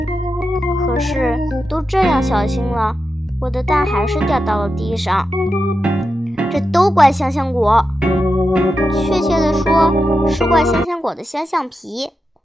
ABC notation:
X:1
M:4/4
L:1/8
Q:"Swing" 1/4=110
K:Ebdor
V:1 name="Tonewheel organ"
F G F =D E C z2 | z4 z G A z | z3 G =G z3 | z4 z [G,G]3 |
[=G,DE=G]3 [G,DEG]3 [B,FGB]2 |]
V:2 name="Hollow-body jazz guitar"
z6 z [G,B,C]- | [G,B,C]2 z4 z [E,=G,DF]- | [E,=G,DF]2 z3 [E,G,DF] z [E,G,DF] | z4 z [E,=G,DF] z [E,G,DF] |
z6 z [G,B,C] |]
V:3 name="Tonewheel organ" clef=bass
A,,,2 C,,2 B,,,2 A,,,2 | C,,2 E,,2 C,,2 D,,2 | E,,2 F,,2 =G,,2 B,, B,, | =G,,2 F,,2 D,,2 C,, C,, |
B,,, B,,, A,,,2 B,,,2 F,,,2 |]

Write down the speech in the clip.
可是都这样小心了。我的蛋还是掉到了地上，这都怪香香果。确切的说，是怪香香果的香橡皮，